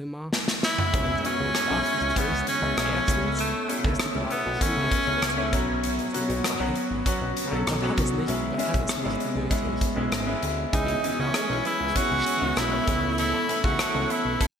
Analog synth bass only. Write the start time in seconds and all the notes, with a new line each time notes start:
0.94 C#2
1.40 C#2
1.70 B1
2.01 C#2
2.32 C#2
2.62 C#2
2.77 B1
3.08 C#2
3.84 C#2
4.15 C#2
4.46 B1
4.77 C#2
5.07 C#2
5.22 C#2
5.53 B1
6.29 B1
6.60 B1
6.91 G#1
7.21 B1
7.52 B1
7.67 B1
7.98 C2
8.28 B1
8.74 B1
9.05 G#1
9.35 B1
9.66 B1
9.97 B1
10.12 G#1
10.43 D2
10.73 C#2
11.19 C#2
11.50 B1
11.81 C#2
12.11 C#2
12.42 C#2
12.57 B1
12.88 C#2
13.64 C#2
13.95 C#2
14.25 B1